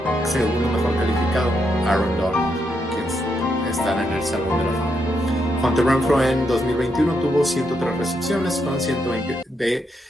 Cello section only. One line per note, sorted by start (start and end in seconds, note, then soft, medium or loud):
0.07 0.41 G#4 medium
0.42 0.78 F#4 medium
0.79 2.34 G#4 medium
2.33 2.70 G4 medium
2.70 3.06 A#4 medium
3.07 3.43 A4 medium
3.42 3.78 G4 medium
3.79 4.15 E4 soft
4.15 4.51 G4 medium
4.51 4.87 F4 medium
4.88 5.24 D#4 soft
5.25 5.62 D#4 soft
5.64 6.03 F4 soft
6.03 6.94 A#4 soft
6.95 9.05 F4 soft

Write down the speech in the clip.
segundo mejor calificado, Aaron Donald, quien estará en el Salón de la Fama. Hunter Renfro en 2021 tuvo 103 recepciones con 120 de,